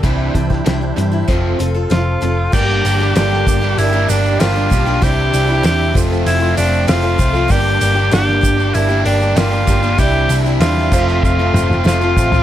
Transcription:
0.03 C2 C3 E3 G3 D4 E4 G4 C5, kick, closed hi-hat
0.35 C2 C3 E3 G3 D4 E4 G4, kick, closed hi-hat
0.50 D4 E4 G4, kick, snare
0.66 C2 C3 E3 G3 D4 E4 G4, snare, closed hi-hat
0.81 D4 E4 G4
0.96 G2 C3 E3 G3 D4 E4 G4, closed hi-hat
1.12 D4 E4 G4
1.28 F1 F2 C3 F3 C4 F4 A4, kick, closed hi-hat
1.59 F1 F2 C3 F3 C4 F4 A4, closed hi-hat
1.75 C4 F4 A4
1.90 F1 F2 C3 F3 C4 F4 A4, snare, closed hi-hat
2.21 F1 F2 C3 F3 C4 F4 A4, closed hi-hat
2.53 G1 G2 D3 G3 A#3 D4 G4 A#4, kick, crash, shaker
2.84 G1 G3 A#3 D4 G4, open hi-hat, shaker
2.99 G3 A#3 D4 G4
3.15 G1 G2 D3 G3 A#3 D4 G4 A4, snare, open hi-hat, shaker
3.33 snare
3.46 G1 G3 A#3 D4 G4, muted overdriven electric guitar stroke, kick, open hi-hat, shaker
3.62 G3 A#3 D4 G4, shaker
3.78 G1 D4 E4 G4 A#4, open hi-hat, shaker
3.93 G3 A#3 D4 G4
4.09 G1 G3 A#3 D4 G4, open hi-hat, shaker
4.25 shaker
4.40 G1 G2 D3 G3 A#3 D4 F4 G4 C5, snare, open hi-hat, shaker
4.55 G3 A#3 D4 G4
4.71 B1 G3 A#3 D4 G4, kick, open hi-hat, shaker
4.86 G3 A#3 D4 G4
5.02 C2 C3 E3 G3 C4 D4 E4 G4 C5, kick, open hi-hat, shaker
5.33 C2 E3 G3 C4 E4, open hi-hat, shaker
5.47 G3 C4 D4 E4 G4
5.64 E2 C3 E3 G3 C4 D4 E4 G4 C5, snare, open hi-hat, shaker
5.95 F1 F2 C3 F3 A3 C4 F4 A4 C5, kick, open hi-hat, shaker
6.10 F3 A3 C4 F4 A4, shaker
6.26 F1 E4, open hi-hat, shaker
6.40 A3 C4 F4 A4
6.44 F3
6.57 F1 F3 A3 C4 D4 F4, open hi-hat, shaker
6.74 shaker
6.87 F1 F2 C3 F3 A3 C4 F4 A4 C5, snare, open hi-hat, shaker
7.02 F3 A3 C4 F4 A4
7.19 C2 F3 A3 C4 F4 A4, kick, open hi-hat, shaker
7.33 F3 A3 C4 F4 A4, shaker
7.50 G1 G2 D3 G3 A#3 D4 G4 A#4 D5, kick, open hi-hat, shaker
7.80 G1 G3 A#3 D4 G4, open hi-hat, shaker
7.96 G3 A#3 D4 G4
8.11 G1 G2 D3 G3 A#3 D4 G4 A#4 F5, snare, open hi-hat, shaker
8.29 snare
8.41 G1 G3 A#3 D4 G4, muted overdriven electric guitar stroke, kick, open hi-hat, shaker
8.58 G3 A#3 D4 G4, shaker
8.74 G1 E4 G4 A#4 D5, open hi-hat, shaker
8.88 G3 A#3 D4 G4
9.04 G1 G3 A#3 D4 G4, open hi-hat
9.21 G3 A#3 D4 G4, shaker
9.35 G1 G2 D3 G3 A#3 D4 F4 G4 A#4 D5, snare, open hi-hat, shaker
9.52 G3 A#3 D4 G4
9.67 G1 G3 A#3 D4 G4, kick, open hi-hat, shaker
9.83 G3 A#3 D4 G4, shaker
9.98 C2 C3 E3 G3 C4 D4 E4 G4 C5 D5 E5, kick, open hi-hat, shaker
10.29 C2 E3 G3 C4 E4, open hi-hat, shaker
10.44 G3 C4 D4 E4 G4, shaker
10.60 E2 C3 E3 G3 C4 D4 E4 F4 G4 C5 E5, snare, open hi-hat, shaker
10.77 snare
10.92 F1 F2 C3 F3 A3 C4 F4 A4 C5, kick, crash, shaker
11.07 F3 A3 C4 F4, shaker
11.23 F1 F4, kick, shaker
11.38 F3 A3 C4 F4 A4
11.53 F1 F3 A3 C4 F4, mid tom, shaker
11.70 mid tom, shaker
11.85 F1 F2 C3 F3 A3 C4 F4 A4 C5, snare, shaker
12.01 F3 A3 C4 F4 A4
12.16 A1 F3 A3 C4 F4 A4, kick, shaker
12.32 F3 A3 C4 F4 A4, floor tom, shaker

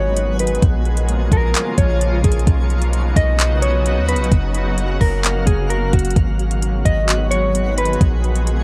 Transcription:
Already playing: G#1 D#3 F#3 G#3 B3 F#4 G#4 C#5 F#5
0.17 closed hi-hat
0.39 B4, closed hi-hat
0.47 closed hi-hat
0.55 closed hi-hat
0.62 A#1 C#3 F3 A#3 F4 G#4 C#5, kick, closed hi-hat
0.85 closed hi-hat
0.97 closed hi-hat
1.09 closed hi-hat
1.32 A#1 A#4, kick, closed hi-hat
1.55 clap, closed hi-hat
1.78 A#1 C#5, kick, closed hi-hat
2.01 closed hi-hat
2.24 A#1 G#4, kick, closed hi-hat
2.32 closed hi-hat
2.39 closed hi-hat
2.47 B1 C#3 F#3 B3 D#4 F#4, kick, closed hi-hat
2.70 closed hi-hat
2.82 closed hi-hat
2.93 closed hi-hat
3.16 B1 D#5, kick, closed hi-hat
3.39 clap, closed hi-hat
3.62 C#5, closed hi-hat
3.86 closed hi-hat
3.97 D#2
4.09 B4, closed hi-hat
4.14 B1, closed hi-hat
4.24 closed hi-hat
4.32 F#1 A#3 F#4 F5, kick, closed hi-hat
4.54 closed hi-hat
4.78 closed hi-hat
5.01 F#1 A#4, kick, open hi-hat
5.24 clap, closed hi-hat
5.46 F#1 G#4, kick, closed hi-hat
5.70 A#4, closed hi-hat
5.93 F#1 F#4, kick, closed hi-hat
5.99 closed hi-hat
6.05 closed hi-hat
6.11 closed hi-hat
6.16 G#1 D#3 F#3 G#3 B3 F#4 G#4 F#5, kick, closed hi-hat
6.39 closed hi-hat
6.51 closed hi-hat
6.62 closed hi-hat
6.85 G#1 D#5, kick, closed hi-hat
7.09 clap, closed hi-hat
7.31 C#5, closed hi-hat
7.55 closed hi-hat
7.78 B4, closed hi-hat
7.85 closed hi-hat
7.93 closed hi-hat
8.01 A#1 C#3 F3 A#3 F4 C#5, kick, closed hi-hat
8.24 closed hi-hat
8.36 closed hi-hat
8.47 closed hi-hat

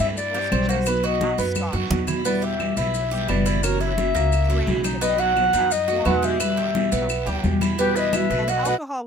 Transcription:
0.00 G2 G3 C4 E4 E5, high conga, short guiro, maracas
0.16 D5, muted nylon-string guitar stroke, high conga, long guiro, maracas
0.33 G3 C4 E4 G4, high conga, maracas
0.52 B1 E3 G3 C4 E4, high conga, short guiro, claves, maracas
0.69 F#4 C5, short guiro, maracas
0.86 B2 F#3 B3 D#4 F#4 B4, high conga, long guiro, claves, maracas
1.03 F#4 D#5, high conga, maracas
1.20 B2 F#3 B3 D#4 F#4, high conga, short guiro, maracas
1.38 F#2 B3 D#4 F#4, high conga, short guiro, maracas
1.55 muted nylon-string guitar stroke, high conga, long guiro, claves, maracas
1.72 F#2 B3 D#4 F#4, maracas
1.90 E2 B2 F#3 B3 D#4 F#4, low conga, short guiro, maracas
2.07 E4, low conga, short guiro, claves, maracas
2.25 B2 E3 G3 B3 E4 D5, high conga, long guiro, maracas
2.42 G4 E5, high conga, maracas
2.59 B2 E3 G3 B3 E4, high conga, short guiro, claves, maracas
2.76 B1 G3 B3 E4 E5, high conga, short guiro, maracas
2.94 muted nylon-string guitar stroke, high conga, long guiro, maracas
3.11 G3 B3 E4 G4, high conga, maracas
3.28 F#1 B2 E3 G3 B3 E4 D5, high conga, short guiro, claves, maracas
3.46 E4, short guiro, maracas
3.62 C#3 E3 A#3 C#4 F#4 A#4 C#5, high conga, long guiro, claves, maracas
3.80 E4 E5, high conga, maracas
3.97 C#3 E3 A#3 C#4 F#4, high conga, short guiro, maracas
4.15 C#2 A#3 C#4, high conga, short guiro, maracas
4.32 muted nylon-string guitar stroke, high conga, long guiro, claves, maracas
4.49 A#3 C#4 E4 F#4, high conga, maracas
4.66 B1 C#3 E3 A#3 C#4 F#4, high conga, short guiro, maracas
4.84 D#4, high conga, short guiro, claves, maracas
5.01 B2 F#3 B3 D#4 F#4 D#5, high conga, long guiro, maracas
5.18 F#4 F#5, high conga, maracas
5.35 B2 F#3 B3 D#4 F#4, high conga, short guiro, claves, maracas
5.53 F#2 B3 D#4 F#4, high conga, short guiro, maracas
5.70 D#5, muted nylon-string guitar stroke, high conga, long guiro, maracas
5.88 B3 D#4 F#4, high conga, maracas
6.05 E2 B2 F#3 B3 D#4 F#4 F#5, high conga, short guiro, claves, maracas
6.23 G4 E5, high conga, short guiro, maracas
6.40 B2 E3 G3 B3 E4 B4, high conga, long guiro, claves, maracas
6.57 G4, high conga, maracas
6.74 B2 E3 G3 B3 E4, high conga, short guiro, maracas
6.92 B1 G3 B3, high conga, short guiro, maracas
7.09 muted nylon-string guitar stroke, high conga, long guiro, claves, maracas
7.26 D2 G3 B3 E4 G4, high conga, maracas
7.43 E2 B2 E3 G3 B3 E4, high conga, short guiro, maracas
7.61 E4, high conga, short guiro, claves, maracas
7.78 B2 E3 G3 B3 F#4 G4 B4, high conga, long guiro, maracas
7.96 E4 B4 D#5, high conga, maracas
8.12 B2 E3 G3 B3 F#4 B4 E5, high conga, short guiro, claves, maracas
8.30 B1 G3 B3 B4, high conga, short guiro, maracas
8.47 F#4 D#5 F#5, muted nylon-string guitar stroke, high conga, long guiro, maracas
8.64 A3 B3 F#4 B4 D#5 F#5, high conga, maracas

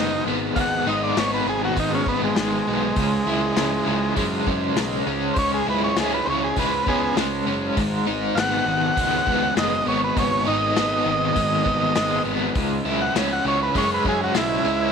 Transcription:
Already playing: F#1 G#2 D#3 G#3 B3 D#4
0.26 G#1 B3
0.56 G#1 G#2 F5, kick, open hi-hat
0.60 F#5
0.87 G#1 D#4 D#5
1.03 D5
1.17 G#1 B3 C#5, snare, open hi-hat
1.34 B4
1.46 G#1 D#3 G#4
1.65 F#4
1.77 G#1 G#3 D#4, kick, open hi-hat
1.94 C#4
2.06 G#1 B3, kick
2.24 G#3
2.35 G#1 G3 G#3, snare, open hi-hat
2.39 G#3
2.67 B1 B3
2.96 C#2 C#3, kick, open hi-hat
3.26 C#2 E4
3.56 C#2 C#4, snare, open hi-hat
3.86 C#2 C#3
4.16 F#2 G#3, kick, open hi-hat
4.47 F#2 C#4, kick
4.76 B1 G#3, snare, open hi-hat
5.07 C#2 C#4
5.34 C#2 C#3 C5, kick, open hi-hat
5.39 C#5
5.54 G#4
5.67 C#2 E4 B4
5.84 C#5
5.96 C#2 C#4 G#4, snare, open hi-hat
6.14 B4
6.25 C#2 C#3 C5
6.30 C#5
6.44 G#4
6.56 C#2 G#3 B4, kick, open hi-hat
6.87 C#2 B3 C#4 G#4, kick
7.16 C#2 G#3, snare, open hi-hat
7.46 F#1 C#4
7.77 G#1 G#2 G#3 B4 D#5 G#5 D#6, kick, open hi-hat
8.06 G#1 D#4
8.35 G#1 B3 F5, snare, open hi-hat
8.40 F#5
8.66 G#1 D#3
8.96 C#2 G#3, kick, open hi-hat
9.26 C#2 B3, kick
9.56 F#1 G#3 D#5, snare, open hi-hat
9.86 G#1 B3 C#5
10.04 B4
10.16 G#1 G#2 C#5, kick, open hi-hat
10.46 G#1 D#4 D#5
10.76 G#1 B3, snare, open hi-hat
11.06 G#1 D#3
11.36 G#1 G#3, kick, open hi-hat
11.65 G#1 B3, kick
11.95 G#1 G#3, snare, open hi-hat
12.25 G#1 B3
12.55 C#2 C#3 C#5 E5 G#5 E6, kick, open hi-hat
12.85 C#2 E4
13.02 F#5
13.15 C#2 C#4, snare, open hi-hat
13.33 F#5
13.45 C#2 C#3 C#5
13.63 B4
13.75 F#2 G#3 C#5, kick, open hi-hat
13.94 B4
14.05 F#2 C#4 G#4, kick
14.24 F#4
14.35 B1 G#3 E4, snare, open hi-hat
14.65 C#2 C#4

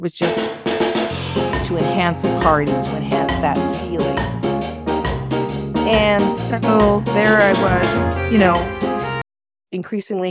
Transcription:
0.22 snare
0.37 snare
0.66 snare
0.80 snare
0.95 snare
1.10 F1, crash
1.35 G#3 C4 F4 G#4, closed hi-hat
1.53 C2, kick, cross-stick, closed hi-hat
1.79 G#3 C4 F4 G#4, closed hi-hat
1.97 F1, closed hi-hat
2.23 A#1 G#3 C4 F4 G#4, closed hi-hat
2.41 G#1, kick, cross-stick, closed hi-hat
2.67 C2 G#3 C4 F4 G#4, closed hi-hat
2.85 C#2, closed hi-hat
3.11 G#3 C#4 F4 G#4, closed hi-hat
3.29 F2, kick, cross-stick, closed hi-hat
3.55 G#3 C#4 F4 G#4, closed hi-hat
3.73 D#2, closed hi-hat
3.98 C#2 G#3 C#4 F4 G#4, closed hi-hat
4.17 A#1, kick, cross-stick, closed hi-hat
4.43 C#2 G#3 C#4 F4 G#4, closed hi-hat
4.61 D#2, closed hi-hat
4.86 A#3 D#4 G4 A#4, closed hi-hat
5.05 C2, kick, cross-stick, closed hi-hat
5.31 A#3 D#4 G4 A#4, closed hi-hat
5.49 C#2, closed hi-hat
5.74 D#2 A#3 D#4 G4 A#4, closed hi-hat
5.93 C#2, kick, cross-stick, closed hi-hat
6.18 G#1 A#3 D#4 G4 A#4, closed hi-hat
6.36 A#1, closed hi-hat
6.62 A#3 C#4 F4 A#4, closed hi-hat
6.80 C2, kick, cross-stick, closed hi-hat
7.06 A#3 C#4 F4 A#4, closed hi-hat
7.24 C#2, snare
7.39 snare
7.50 A#1 A#3 C#4 F4 A#4, snare
7.68 C#2 C#4 F4, kick, mid tom
7.82 snare
7.94 G1 A#3 C#4 F4 G#4 A#4, floor tom
8.11 F1 C4 G4, closed hi-hat
8.37 G1 G#3 C4 C#4 F4 G#4, closed hi-hat
8.55 G#1 C4 G4, kick, cross-stick, closed hi-hat
8.81 G#3 C4 F4 G#4, closed hi-hat
8.99 C2 F4 A#4, closed hi-hat

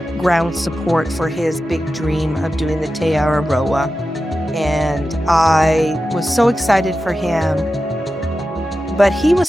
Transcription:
Already playing: E3 G#3 C#4 G#4 C#5
0.08 C#2, shaker
0.24 C#2, claves, shaker
0.40 C#2, shaker
0.56 C#2, shaker
0.73 C#2, shaker
0.77 E4
0.89 B2, shaker
1.05 C#2, claves, shaker
1.22 C#3, shaker
1.38 B2, shaker
1.54 C#3, shaker
1.71 E2, shaker
1.87 C#3, claves, shaker
2.03 C#2, shaker
2.19 C#2, shaker
2.36 F#2 F#4, shaker
2.52 C#2, shaker
2.68 C#2, claves, shaker
2.85 C#3, shaker
3.01 F#2, shaker
3.17 C#2 D#5, shaker
3.34 C#2, claves, shaker
3.50 F#2 E5, shaker
3.66 C#2, shaker
3.83 C#3, shaker
3.99 B2, shaker
4.15 C#3 F#5, claves, shaker
4.31 E2, shaker
4.48 C#3 E5, shaker
4.64 C#2, shaker
4.80 C#2, shaker
4.97 C#2, claves, shaker
5.13 C#2, shaker
5.29 C#2, shaker
5.45 F#2 G#5, shaker
5.62 C#2, shaker
5.78 C#3 F#5, claves, shaker
5.94 B2, shaker
5.99 C#5
6.11 C#3, shaker
6.27 E2, shaker
6.43 C#3, shaker
6.60 C#2, claves, shaker
6.76 C#2 E5, shaker
6.92 C#2, shaker
7.08 C#2 D#5, shaker
7.25 C#2, shaker
7.41 F#2 C#5, claves, shaker
7.57 C#2, shaker
7.74 C#3 E5, shaker
7.90 B2, shaker
8.06 C#3, shaker
8.23 E2, claves, shaker
8.39 C#3 G#5, shaker
8.55 C#2, shaker
8.71 C#2, shaker
8.88 C#2, shaker
9.04 C#2 G#5, claves, shaker
9.20 C#2, shaker
9.37 F#2, shaker

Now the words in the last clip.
ground support for his big dream of doing the Te Araroa. And I was so excited for him. But he was